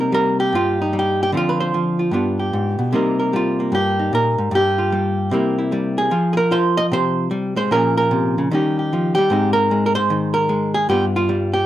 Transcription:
0.00 0.53 C3 medium
0.00 0.11 G3 soft
0.00 1.34 A#3 soft
0.00 0.54 D#4 soft
0.00 0.13 A#4 soft
0.12 0.92 G3 medium
0.12 0.39 A#4 medium
0.40 0.94 G4 medium
0.53 1.33 G2 medium
0.53 0.80 F4 medium
0.82 1.35 D#4 medium
0.93 1.32 G3 medium
0.99 1.22 G4 medium
1.23 1.30 G4 medium
1.32 2.11 D3 medium
1.32 1.73 F3 soft
1.32 2.12 C4 soft
1.37 1.92 F4 medium
1.49 1.59 B4 medium
1.60 2.14 C5 medium
1.74 2.13 F3 medium
1.99 2.12 F4 soft
2.11 2.52 G2 medium
2.11 2.91 B3 soft
2.11 2.91 D4 soft
2.11 2.92 F4 soft
2.39 2.95 G4 soft
2.53 2.78 G#2 medium
2.79 2.93 B2 medium
2.93 3.72 C3 medium
2.93 3.33 G3 soft
2.93 3.59 A#3 soft
2.93 3.34 D#4 soft
2.93 3.19 A#4 soft
3.19 3.74 A#4 soft
3.33 4.81 G3 medium
3.33 3.99 F4 medium
3.60 5.32 A#3 soft
3.72 4.12 G2 medium
3.72 4.13 G4 medium
3.99 4.51 D#4 soft
4.13 4.38 A#2 medium
4.13 4.53 A#4 medium
4.38 4.51 G#2 medium
4.51 5.31 G2 medium
4.51 5.98 G4 medium
4.78 5.30 F4 soft
4.92 5.32 G3 medium
5.31 6.11 C3 medium
5.31 5.71 G3 soft
5.31 6.11 A#3 soft
5.31 5.57 E4 soft
5.58 6.10 E4 soft
5.72 6.10 G3 medium
5.98 6.32 G#4 medium
6.11 7.30 F3 medium
6.11 6.50 F4 soft
6.33 6.37 G#4 medium
6.37 6.91 A#4 medium
6.51 7.69 F4 medium
6.51 6.77 C5 medium
6.77 6.86 D#5 loud
6.92 7.69 C3 medium
6.92 7.56 C5 loud
7.31 7.56 G3 medium
7.56 7.71 G#3 medium
7.56 7.71 C5 medium
7.71 8.49 A#2 medium
7.71 8.51 F3 soft
7.71 8.49 C#4 soft
7.71 8.50 G#4 soft
7.71 7.96 A#4 medium
7.98 8.51 A#4 medium
8.11 8.36 C3 medium
8.38 8.51 C#3 medium
8.51 9.29 D#3 medium
8.51 8.92 G3 soft
8.51 9.30 C#4 soft
8.51 9.30 D#4 soft
8.51 8.79 G4 soft
8.79 9.14 G4 soft
8.93 9.17 F3 medium
9.15 9.31 G3 medium
9.15 9.53 G4 medium
9.30 10.88 G#2 medium
9.30 9.70 G#3 soft
9.30 10.88 C4 soft
9.30 10.89 D#4 soft
9.53 9.85 A#4 medium
9.71 10.48 G#3 medium
9.86 9.95 A#4 medium
9.95 10.33 C5 loud
10.10 10.88 D#3 medium
10.34 10.74 A#4 medium
10.49 10.87 G#3 medium
10.74 10.89 G#4 medium
10.89 11.65 G2 medium
10.89 11.29 G3 soft
10.89 11.65 B3 soft
10.89 11.15 F4 soft
10.89 11.05 G4 medium
11.16 11.65 F4 medium
11.29 11.65 G3 medium
11.54 11.65 G4 medium

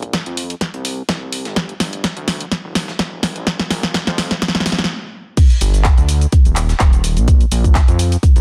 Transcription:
0.00 0.19 A#1 medium
0.00 kick medium
0.00 closed hi-hat medium
0.13 kick loud
0.13 snare loud
0.13 snare medium
0.13 closed hi-hat medium
0.26 0.55 F2 medium
0.26 closed hi-hat soft
0.37 closed hi-hat medium
0.37 open hi-hat loud
0.50 closed hi-hat soft
0.61 kick loud
0.61 snare medium
0.61 closed hi-hat medium
0.74 1.02 C2 medium
0.74 closed hi-hat soft
0.85 closed hi-hat medium
0.85 open hi-hat loud
1.09 1.47 C2 medium
1.09 kick loud
1.09 snare medium
1.09 snare loud
1.09 closed hi-hat medium
1.32 closed hi-hat medium
1.32 open hi-hat loud
1.45 1.74 G1 loud
1.45 snare soft
1.45 closed hi-hat soft
1.56 kick loud
1.56 snare medium
1.56 closed hi-hat medium
1.69 closed hi-hat soft
1.80 2.09 G1 loud
1.80 snare medium
1.80 closed hi-hat medium
1.80 open hi-hat loud
1.93 closed hi-hat soft
2.04 kick loud
2.04 snare loud
2.04 snare medium
2.04 closed hi-hat medium
2.17 2.45 D2 loud
2.17 closed hi-hat soft
2.28 snare medium
2.28 closed hi-hat medium
2.28 open hi-hat loud
2.41 closed hi-hat medium
2.52 kick loud
2.52 snare medium
2.52 closed hi-hat medium
2.64 2.93 D#1 medium
2.75 snare medium
2.75 closed hi-hat medium
2.75 open hi-hat loud
2.88 snare medium
2.99 3.37 D#1 medium
2.99 kick loud
2.99 snare medium
2.99 snare loud
2.99 closed hi-hat medium
3.23 snare medium
3.23 closed hi-hat medium
3.23 open hi-hat loud
3.36 3.64 A#1 loud
3.36 closed hi-hat soft
3.47 kick loud
3.47 snare medium
3.47 closed hi-hat medium
3.60 snare medium
3.60 closed hi-hat soft
3.71 4.00 A#1 loud
3.71 snare medium
3.71 closed hi-hat medium
3.71 open hi-hat loud
3.83 kick medium
3.83 snare medium
3.83 closed hi-hat medium
3.94 kick loud
3.94 snare loud
3.94 closed hi-hat medium
4.07 4.36 F2 loud
4.07 snare medium
4.07 closed hi-hat soft
4.18 snare medium
4.18 closed hi-hat medium
4.18 open hi-hat loud
4.31 snare medium
4.31 closed hi-hat medium
4.31 closed hi-hat soft
4.42 kick loud
4.42 snare loud
4.42 closed hi-hat medium
4.48 snare medium
4.55 4.83 C2 medium
4.55 snare medium
4.55 closed hi-hat soft
4.60 snare medium
4.66 snare loud
4.66 closed hi-hat medium
4.66 open hi-hat loud
4.72 snare medium
4.79 snare medium
4.79 closed hi-hat soft
4.84 snare medium
5.37 kick loud
5.37 closed hi-hat medium
5.37 crash loud
5.37 shaker soft
5.50 closed hi-hat soft
5.50 shaker soft
5.61 5.90 G1 loud
5.61 closed hi-hat medium
5.61 open hi-hat loud
5.61 shaker medium
5.74 closed hi-hat soft
5.74 shaker soft
5.84 kick loud
5.84 snare loud
5.84 clap loud
5.84 closed hi-hat medium
5.84 shaker soft
5.98 6.26 D2 loud
5.98 closed hi-hat soft
5.98 shaker soft
6.09 closed hi-hat medium
6.09 open hi-hat loud
6.09 shaker medium
6.21 closed hi-hat soft
6.21 shaker soft
6.32 kick loud
6.32 closed hi-hat medium
6.32 shaker soft
6.45 6.74 D#1 medium
6.45 closed hi-hat soft
6.45 shaker soft
6.56 clap medium
6.56 closed hi-hat medium
6.56 open hi-hat loud
6.56 shaker medium
6.69 snare medium
6.69 closed hi-hat soft
6.69 shaker soft
6.80 7.18 D#1 medium
6.80 kick loud
6.80 snare loud
6.80 clap loud
6.80 closed hi-hat medium
6.80 shaker soft
6.93 closed hi-hat soft
6.93 shaker soft
7.04 closed hi-hat medium
7.04 open hi-hat loud
7.04 shaker medium
7.17 7.45 A#1 loud
7.17 closed hi-hat soft
7.17 shaker soft
7.28 kick loud
7.28 closed hi-hat medium
7.28 shaker soft
7.41 closed hi-hat soft
7.41 shaker soft
7.52 7.81 A#1 loud
7.52 closed hi-hat medium
7.52 open hi-hat loud
7.52 shaker medium
7.64 kick medium
7.64 closed hi-hat soft
7.64 shaker soft
7.75 kick loud
7.75 snare loud
7.75 clap loud
7.75 closed hi-hat medium
7.75 shaker soft
7.88 8.17 F2 loud
7.88 closed hi-hat soft
7.88 shaker soft
7.99 closed hi-hat medium
7.99 open hi-hat loud
7.99 shaker medium
8.12 closed hi-hat soft
8.12 shaker soft
8.23 kick loud
8.23 closed hi-hat medium
8.23 shaker soft
8.36 8.41 C2 loud
8.36 closed hi-hat soft
8.36 shaker soft

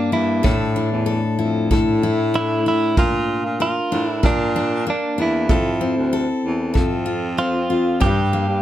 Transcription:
0.00 0.43 G2 medium
0.00 0.51 A#3 medium
0.00 0.11 D4 medium
0.00 0.12 D4 medium
0.00 0.43 G4 medium
0.12 0.42 G2 medium
0.12 0.76 D4 medium
0.12 1.98 E4 medium
0.43 2.96 A2 medium
0.43 0.88 A2 medium
0.43 1.05 A4 medium
0.43 kick loud
0.76 2.34 D4 medium
0.92 1.21 E2 medium
1.06 1.70 A4 medium
1.39 1.68 F2 medium
1.39 2.02 E4 medium
1.71 2.61 A2 loud
1.71 2.97 A4 medium
1.71 kick medium
2.03 2.65 E4 medium
2.34 3.92 D4 medium
2.34 2.67 E4 medium
2.66 2.95 A2 medium
2.66 3.04 E4 medium
2.66 2.98 E4 loud
2.97 3.41 A#2 loud
2.97 3.61 F4 medium
2.97 3.59 A#4 medium
2.97 kick loud
3.45 3.74 A#2 medium
3.60 4.08 F4 loud
3.60 4.22 A#4 medium
3.92 4.21 A2 medium
3.92 4.55 D4 medium
4.08 4.26 E4 loud
4.23 4.88 A#2 loud
4.23 4.84 D4 medium
4.23 5.49 A#4 medium
4.23 kick loud
4.56 5.17 D4 medium
4.87 5.56 A#3 medium
4.87 5.21 D4 medium
5.18 5.47 E2 medium
5.18 5.56 D4 medium
5.18 7.05 E4 medium
5.49 5.93 F2 loud
5.49 6.11 A4 medium
5.49 kick loud
5.81 7.37 C4 medium
5.97 6.26 D2 medium
6.13 6.72 A4 medium
6.45 6.73 E2 medium
6.74 7.66 F2 medium
6.74 8.01 A4 medium
6.74 kick medium
7.06 7.69 F4 medium
7.38 8.08 C4 medium
7.38 7.98 F4 medium
7.70 7.99 F2 medium
7.70 8.08 F4 soft
8.01 8.62 G2 medium
8.01 8.45 G2 loud
8.01 8.62 G4 medium
8.01 8.61 G4 medium
8.01 kick loud
8.33 8.62 A#3 medium
8.48 8.62 G2 medium

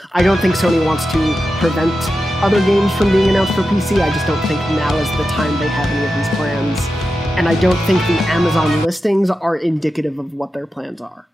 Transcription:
0.18 0.38 E1 medium
0.18 2.06 E3 medium
0.18 2.07 G#3 medium
0.18 2.08 B3 medium
0.18 2.09 E4 medium
0.18 0.34 G5 medium
0.18 kick medium
0.18 open hi-hat soft
0.35 0.51 G#5 medium
0.43 0.62 E1 medium
0.51 1.09 E5 medium
0.66 0.85 E1 medium
0.66 snare medium
0.66 open hi-hat soft
0.89 1.09 E1 medium
1.13 1.32 E1 medium
1.13 1.61 D5 medium
1.13 kick loud
1.13 open hi-hat soft
1.37 1.56 E1 medium
1.37 kick medium
1.60 1.79 E2 medium
1.60 2.08 E5 medium
1.60 snare loud
1.60 open hi-hat medium
1.85 2.03 E1 medium
2.06 2.26 E1 medium
2.06 3.95 E3 medium
2.06 3.94 G#3 medium
2.06 3.95 B3 medium
2.06 3.98 E4 medium
2.06 2.56 D5 medium
2.06 kick medium
2.06 open hi-hat soft
2.31 2.50 E1 medium
2.54 2.74 E1 medium
2.54 2.98 C5 medium
2.54 snare loud
2.54 open hi-hat soft
2.78 2.97 E1 medium
3.02 3.21 E1 medium
3.02 3.69 B4 medium
3.02 kick loud
3.02 open hi-hat soft
3.25 3.44 E1 medium
3.25 kick medium
3.48 3.67 E1 medium
3.48 snare loud
3.48 open hi-hat soft
3.71 3.91 E1 medium
3.95 4.15 E1 medium
3.95 5.84 E3 medium
3.95 5.83 G#3 medium
3.95 5.83 B3 medium
3.95 5.86 E4 medium
3.95 4.11 G5 medium
3.95 kick medium
3.95 open hi-hat soft
4.13 4.28 G#5 medium
4.18 4.38 E1 medium
4.30 4.91 E5 medium
4.42 4.61 E1 medium
4.42 snare medium
4.42 open hi-hat soft
4.66 4.85 E1 medium
4.89 5.09 E1 medium
4.89 5.34 D5 medium
4.89 kick loud
4.89 open hi-hat medium
5.13 5.32 E1 medium
5.13 kick medium
5.37 5.56 E2 medium
5.37 5.59 E5 medium
5.37 snare medium
5.37 open hi-hat soft
5.61 5.80 B1 medium
5.61 6.51 A5 medium
5.83 6.03 A1 medium
5.83 6.76 A2 medium
5.83 6.76 E3 medium
5.83 6.77 A3 medium
5.83 6.77 C#4 medium
5.83 6.78 E4 medium
5.83 kick medium
5.83 open hi-hat soft
6.07 6.26 A1 medium
6.30 6.50 A1 medium
6.30 snare loud
6.30 open hi-hat soft
6.54 6.73 A1 medium
6.77 6.97 E1 medium
6.77 7.70 E3 medium
6.77 7.71 G#3 medium
6.77 7.71 B3 medium
6.77 7.72 E4 medium
6.77 kick loud
6.77 open hi-hat soft
7.01 7.20 E1 medium
7.01 kick medium
7.25 7.44 E1 medium
7.25 kick medium
7.49 7.68 G#1 medium
7.49 snare medium
7.60 floor tom medium
7.71 7.90 A1 medium
7.71 7.93 A2 medium
7.71 7.93 E3 medium
7.71 kick medium
7.71 crash medium
7.95 8.14 A1 medium
7.95 8.16 A2 medium
7.95 8.17 E3 medium
7.95 8.20 A4 medium
8.18 8.38 A1 medium
8.18 8.40 A2 medium
8.18 8.40 F#3 medium
8.18 8.63 C#5 medium
8.18 snare loud
8.18 open hi-hat medium
8.41 8.60 A1 medium
8.41 8.63 A2 medium
8.41 8.63 F#3 medium
8.64 8.83 A1 medium
8.64 8.86 A2 medium
8.64 8.86 F#3 medium
8.64 8.73 D#5 medium
8.64 open hi-hat medium

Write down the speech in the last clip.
I don't think Sony wants to prevent other games from being announced for PC. I just don't think now is the time they have any of these plans. And I don't think the Amazon listings are indicative of what their plans are.